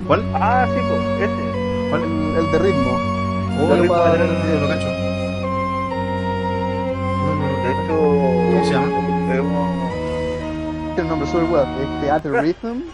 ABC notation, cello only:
X:1
M:4/4
L:1/8
Q:1/4=61
K:F#
V:1 name="Cello" clef=bass
F,,2 F,,2 F,,2 F,,2 | F,,2 F,,2 F,,2 F,,2 | E,,2 E,,2 D,,2 D,,2 |]